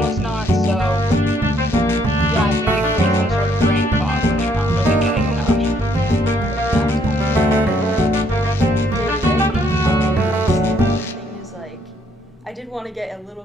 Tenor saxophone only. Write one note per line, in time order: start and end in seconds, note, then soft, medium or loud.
2.67 2.99 A3 loud
2.98 3.21 F#3 loud
4.85 5.03 D#4 loud
5.01 5.18 D4 medium
5.17 5.33 C4 medium
5.32 5.45 A#3 medium
5.46 5.77 A#3 medium
7.20 7.34 G3 loud
7.36 7.50 A3 loud
7.51 7.66 A3 loud
7.67 7.84 F#3 medium
7.82 8.06 A3 medium
9.85 10.18 F#3 medium
10.17 10.32 A3 loud
10.32 10.49 A3 loud
10.48 10.78 F#3 medium
10.79 10.93 A#3 medium